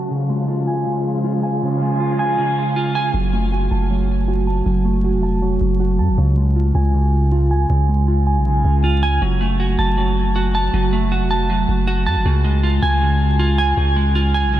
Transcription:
Already playing: clean electric guitar F#4 A5
0.10 clean electric guitar C#3, string section C#3 F3 G#3 F4
0.29 clean electric guitar G#3
0.48 clean electric guitar F4
0.67 clean electric guitar G#5
0.86 clean electric guitar C#3
1.24 clean electric guitar F4
1.43 clean electric guitar G#5
1.62 clean electric guitar C#3
1.81 clean electric guitar G#3
2.00 clean electric guitar F4
2.19 clean electric guitar G#5
2.38 clean electric guitar C#3
2.76 clean electric guitar F4
2.95 clean electric guitar G#5
3.14 808-style bass F#1, clean electric guitar F#3
3.33 clean electric guitar A3
3.52 clean electric guitar F#4
3.71 808-style bass F#1, clean electric guitar A5
3.90 clean electric guitar F#3
4.28 clean electric guitar F#4
4.47 clean electric guitar A5
4.66 808-style bass F#1, clean electric guitar F#3
4.85 clean electric guitar A3
5.04 clean electric guitar F#4
5.14 808-style bass F1
5.23 clean electric guitar A5
5.42 clean electric guitar F#3
5.61 808-style bass F#1
5.80 clean electric guitar F#4
5.99 808-style bass F#2, clean electric guitar A5
6.09 808-style bass F#1
6.18 808-style bass C#2, clean electric guitar C#3
6.37 clean electric guitar G#3
6.56 clean electric guitar F4
6.75 808-style bass C#2, clean electric guitar G#5
6.94 clean electric guitar C#3
7.32 clean electric guitar F4
7.51 clean electric guitar G#5
7.70 808-style bass C#2, clean electric guitar C#3
7.89 clean electric guitar G#3
8.08 clean electric guitar F4
8.27 clean electric guitar G#5
8.36 808-style bass B1
8.46 clean electric guitar C#3
8.65 808-style bass C#2
8.84 clean electric guitar F4
9.03 clean electric guitar G#5
9.22 808-style bass F#1, clean electric guitar F#3
9.41 clean electric guitar A3
9.60 clean electric guitar F#4
9.79 808-style bass F#1, clean electric guitar A5
9.98 clean electric guitar F#3
10.36 clean electric guitar F#4
10.55 clean electric guitar A5
10.74 808-style bass F#1, clean electric guitar F#3
10.93 clean electric guitar A3
11.12 clean electric guitar F#4
11.21 808-style bass F1
11.31 clean electric guitar A5
11.50 clean electric guitar F#3
11.69 808-style bass F#1
11.87 clean electric guitar F#4
12.06 808-style bass F#2, clean electric guitar A5
12.16 808-style bass F#1
12.26 808-style bass C#2, clean electric guitar C#3
12.44 clean electric guitar G#3
12.63 clean electric guitar F4
12.82 808-style bass C#2, clean electric guitar G#5
13.01 clean electric guitar C#3
13.39 clean electric guitar F4
13.58 clean electric guitar G#5
13.77 808-style bass C#2, clean electric guitar C#3
13.96 clean electric guitar G#3
14.15 clean electric guitar F4
14.34 clean electric guitar G#5
14.44 808-style bass B1
14.53 clean electric guitar C#3

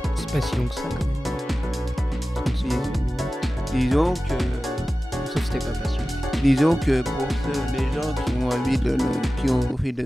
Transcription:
Already playing: ambient pad C#4 B4 G#5, violin section C#5 C#6
0.04 upright piano C#4 G#4 A4 B4, kick, closed hi-hat, shaker
0.18 fm bass A1, snare, closed hi-hat, shaker
0.28 closed hi-hat, open hi-hat, shaker
0.42 upright piano C#4 G#4 A4 B4, snare, closed hi-hat, shaker
0.53 fm bass A2, kick, snare, closed hi-hat, shaker
0.67 closed hi-hat, shaker
0.77 upright piano C#4 G#4 A4 B4, closed hi-hat, open hi-hat, shaker
0.91 fm bass E1, closed hi-hat, shaker
1.01 ambient pad D4, kick, closed hi-hat, shaker
1.15 closed hi-hat, shaker
1.25 fm bass B1, upright piano D4 F#4 A4 B4, closed hi-hat, open hi-hat, shaker
1.36 ambient pad A5, closed hi-hat, shaker
1.49 kick, snare, closed hi-hat, shaker
1.63 fm bass B1, upright piano D4 F#4 A4 B4, closed hi-hat, shaker
1.74 closed hi-hat, open hi-hat, shaker
1.87 snare, closed hi-hat, shaker
1.98 upright piano D4 F#4 A4 B4, kick, closed hi-hat, shaker
2.12 fm bass B1, snare, closed hi-hat, shaker
2.22 closed hi-hat, open hi-hat, shaker
2.36 upright piano D4 F#4 A4 B4, closed hi-hat, shaker
2.46 fm bass B1, kick, snare, closed hi-hat, shaker
2.60 closed hi-hat, shaker
2.70 upright piano D4 F#4 A4 B4, closed hi-hat, open hi-hat, shaker
2.84 fm bass F#1, closed hi-hat, shaker
2.94 ambient pad E4, violin section F#5 F#6, kick, closed hi-hat, shaker
3.08 closed hi-hat, shaker
3.19 fm bass F#1, upright piano E4 F#4 A4 C#5, closed hi-hat, open hi-hat, shaker
3.33 closed hi-hat, shaker
3.43 ambient pad A4, kick, snare, closed hi-hat, shaker
3.57 fm bass F#1, upright piano E4 F#4 A4 C#5, closed hi-hat, shaker
3.67 closed hi-hat, open hi-hat, shaker
3.71 ambient pad F#5
3.81 closed hi-hat, shaker
3.91 upright piano E4 F#4 A4 C#5, kick, closed hi-hat, shaker
4.05 fm bass F#1, snare, closed hi-hat, shaker
4.15 closed hi-hat, open hi-hat, shaker
4.29 upright piano E4 F#4 A4 C#5, snare, closed hi-hat, shaker
4.40 fm bass F#2, kick, snare, closed hi-hat, shaker
4.54 closed hi-hat, shaker
4.64 ambient pad D4, upright piano D4 F#4 G#4 C#5, closed hi-hat, open hi-hat, shaker
4.78 fm bass E1, closed hi-hat, shaker
4.88 kick, closed hi-hat, shaker
5.02 closed hi-hat, shaker
5.12 fm bass E1, upright piano D4 F#4 G#4 C#5, closed hi-hat, open hi-hat, shaker
5.26 closed hi-hat, shaker
5.34 ambient pad C#5, kick, snare, closed hi-hat, shaker
5.50 fm bass E1, upright piano D4 F#4 G#4 C#5, closed hi-hat, shaker
5.58 ambient pad G#5, closed hi-hat, open hi-hat, shaker
5.75 snare, closed hi-hat, shaker
5.85 upright piano D4 F#4 G#4 C#5, kick, closed hi-hat, shaker
5.99 fm bass E1, snare, closed hi-hat, shaker
6.09 closed hi-hat, open hi-hat, shaker
6.23 upright piano D4 F#4 G#4 C#5, closed hi-hat, shaker
6.33 fm bass E2, kick, snare, closed hi-hat, shaker
6.47 closed hi-hat, shaker
6.57 upright piano D4 F#4 G#4 C#5, closed hi-hat, open hi-hat, shaker
6.71 fm bass D1, closed hi-hat, shaker
6.82 ambient pad C#4, kick, closed hi-hat, shaker
6.96 closed hi-hat, shaker
7.06 fm bass A1, upright piano C#4 G#4 A4 B4, closed hi-hat, open hi-hat, shaker
7.20 closed hi-hat, shaker
7.30 kick, snare, closed hi-hat, shaker
7.44 fm bass A1, upright piano C#4 G#4 A4 B4, closed hi-hat, shaker
7.54 ambient pad B4, closed hi-hat, open hi-hat, shaker
7.68 closed hi-hat, shaker
7.78 upright piano C#4 G#4 A4 B4, kick, closed hi-hat, shaker
7.92 fm bass A1, snare, closed hi-hat, shaker
8.03 closed hi-hat, open hi-hat, shaker
8.16 upright piano C#4 G#4 A4 B4, snare, closed hi-hat, shaker
8.27 fm bass A2, kick, snare, closed hi-hat, shaker
8.41 closed hi-hat, shaker
8.51 upright piano C#4 G#4 A4 B4, closed hi-hat, open hi-hat, shaker
8.65 fm bass E1, closed hi-hat, shaker
8.75 ambient pad D4, kick, closed hi-hat, shaker
8.89 closed hi-hat, shaker
8.99 fm bass B1, upright piano D4 F#4 A4 B4, closed hi-hat, open hi-hat, shaker
9.13 closed hi-hat, shaker
9.23 kick, snare, closed hi-hat, shaker
9.37 fm bass B1, upright piano D4 F#4 A4 B4, closed hi-hat, shaker
9.48 closed hi-hat, open hi-hat, shaker
9.62 snare, closed hi-hat, shaker

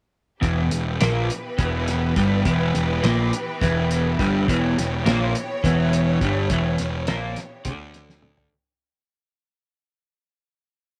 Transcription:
0.41 picked electric bass E1, clean electric guitar E2, string section E3 B3 G4 B4, kick, closed hi-hat
0.70 picked electric bass E1, clean electric guitar E2, closed hi-hat
1.01 picked electric bass A#1, clean electric guitar A#2, snare, closed hi-hat
1.30 closed hi-hat
1.58 picked electric bass E1, clean electric guitar E2, kick, closed hi-hat
1.88 snare, closed hi-hat
2.16 picked electric bass G1, clean electric guitar G2, kick, closed hi-hat
2.45 picked electric bass E1, clean electric guitar E2, kick, closed hi-hat
2.75 picked electric bass E1, clean electric guitar E2, closed hi-hat
3.03 picked electric bass A#1, clean electric guitar A#2, snare, closed hi-hat
3.33 closed hi-hat
3.62 picked electric bass E1, clean electric guitar E2, kick, snare, closed hi-hat
3.91 closed hi-hat
4.19 picked electric bass G1, clean electric guitar G2, kick, closed hi-hat
4.46 picked electric bass E1, clean electric guitar E2, string section C#5, kick, closed hi-hat
4.78 picked electric bass E1, clean electric guitar E2, snare, closed hi-hat
5.06 picked electric bass A#1, clean electric guitar A#2, snare, closed hi-hat
5.35 closed hi-hat
5.64 picked electric bass E1, clean electric guitar E2, kick, snare, closed hi-hat
5.93 closed hi-hat
6.21 picked electric bass G1, clean electric guitar G2, kick, closed hi-hat
6.50 picked electric bass E1, clean electric guitar E2, kick, closed hi-hat
6.78 picked electric bass E1, clean electric guitar E2, snare, closed hi-hat
7.07 picked electric bass A#1, clean electric guitar A#2, snare, closed hi-hat
7.36 snare, closed hi-hat
7.65 picked electric bass D2, clean electric guitar D3, kick, closed hi-hat
7.94 snare, closed hi-hat
8.10 snare
8.22 mid tom
8.37 floor tom

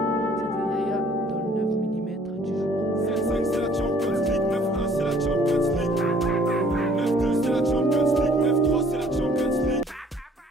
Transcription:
Already playing: tuba D2, euphonium G3, trombone section A#3, french horn section G4, cornet A4
0.49 euphonium G3, trombone section A#3, french horn section G4, cornet G4
1.42 euphonium F#3, trombone section A3, french horn section A4
1.91 euphonium F#3
2.37 tuba G1, euphonium G3, french horn section A#3, trombone section G4, cornet D5
2.81 euphonium A3
3.24 euphonium A#3, french horn section D#4, trombone section G4
3.67 french horn section D4
4.08 tuba A1, euphonium G3, french horn section C4
4.51 french horn section A#3
4.93 tuba A#1, euphonium D3, french horn section D4, trombone section G4, cornet D5
5.34 french horn section F4, trombone section F4
5.75 euphonium F3, french horn section G4, trombone section G4, cornet C5
6.60 euphonium G3, french horn section D4, trombone section G4, cornet A#4
7.02 euphonium A#3
7.42 tuba C2, euphonium C4, french horn section D#4, trombone section G4, cornet D#5
7.84 euphonium D4
8.26 euphonium D#4, trombone section F4, french horn section G4
8.67 french horn section F4, trombone section G4
9.08 tuba D2, euphonium C4, french horn section D#4, trombone section G4, cornet D5
9.50 french horn section D4, trombone section F4

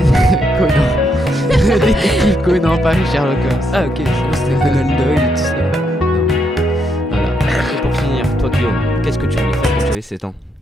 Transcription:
Already playing: clean electric guitar F#3 B3 D#4 A#4, ambient pad B3 D#4 F#4 A#4
0.01 cajon slap
0.14 picked electric bass B1, synth keys F#5, cajon slap
0.29 cajon slap
0.40 picked electric bass B1, clean electric guitar F#3 B3 D#4 A#4, synth keys E5, cajon slap
0.57 cajon slap
0.69 picked electric bass C#2, clean electric guitar C#3 G#3 B3 E4 B4, ambient pad C#3 G#3 B3 E4, synth keys D#5, cajon bass
0.97 synth keys C#5, cajon slap
1.12 picked electric bass D#2, cajon slap
1.26 picked electric bass C#3, synth keys B4, cajon slap
1.40 cajon slap
1.53 picked electric bass C#2, cajon slap
1.67 cajon slap
1.81 clean electric guitar G#3 B3 E4 B4, synth keys C#5, cajon bass
1.96 cajon slap
2.09 picked electric bass C#2, synth keys C#5, cajon slap
2.25 cajon slap
2.37 cajon slap
2.53 cajon slap
2.64 picked electric bass A#1, clean electric guitar B3 E4 B4, cajon slap
2.81 cajon slap
2.92 picked electric bass B1, clean electric guitar B2 D#3 F#3 B3 D#4 A#4, ambient pad B3 D#4 F#4 A#4, cajon bass
3.09 cajon slap
3.21 cajon slap
3.37 picked electric bass B1, cajon slap
3.51 cajon slap
3.64 cajon slap
3.77 cajon slap
3.92 cajon slap
4.05 picked electric bass A#1, clean electric guitar F#3 B3 D#4 A#4, cajon bass
4.20 cajon slap
4.33 picked electric bass F#1, cajon slap
4.48 cajon slap
4.60 picked electric bass F#1, synth keys F#5, cajon slap
4.76 cajon slap
4.87 picked electric bass D#2, clean electric guitar F#3 B3 D#4 A#4, cajon slap
5.05 cajon slap
5.16 picked electric bass E2, clean electric guitar E3 G#3 B3 D#4 G#4, ambient pad E3 G#3, synth keys D#5, cajon bass
5.32 cajon slap
5.44 synth keys C#5, cajon slap
5.60 picked electric bass F#2, cajon slap
5.72 picked electric bass E3, synth keys B4, cajon slap
5.88 cajon slap
6.00 picked electric bass E2, synth keys F#4, cajon slap
6.15 cajon slap
6.28 clean electric guitar G#3 B3 D#4 G#4, cajon bass
6.43 cajon slap
6.56 picked electric bass E2, synth keys G#4, cajon slap
6.72 cajon slap
6.84 cajon slap
7.00 cajon slap
7.11 picked electric bass B1, clean electric guitar F#3 B3 D#4 A#4, ambient pad B3 F#4 A#4, cajon slap
7.28 cajon slap
7.40 picked electric bass B1, clean electric guitar B2 D#3 F#3 B3 D#4 A#4, cajon bass
7.56 cajon slap
7.68 cajon slap
7.84 picked electric bass B1, cajon slap
7.98 cajon slap
8.24 picked electric bass G#1, cajon bass
8.39 cajon slap
8.52 picked electric bass F#1, clean electric guitar A#3 D#4 A#4 C#5, ambient pad C#4, cajon bass
8.67 picked electric bass A#1, cajon slap
8.81 picked electric bass G#1, cajon slap
8.96 picked electric bass A#1, cajon slap
9.08 cajon slap
9.24 picked electric bass F#1, cajon slap
9.36 picked electric bass B1, clean electric guitar D#4 A#4 C#5, cajon slap
9.53 cajon slap
9.63 picked electric bass C#2, clean electric guitar C#3 G#3 B3 E4 B4, ambient pad C#3 G#3 B3 E4, synth keys B4, cajon bass, shaker
9.80 shaker
9.92 shaker

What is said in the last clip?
Conan. détective Conan, pas Sherlock Holmes. Ah ok, je cru que c'était Conan Doyle et tout ça. Non. Voilà. Et pour finir, toi Guillaume, qu'est-ce que tu voulais faire quand tu avais 7 ans?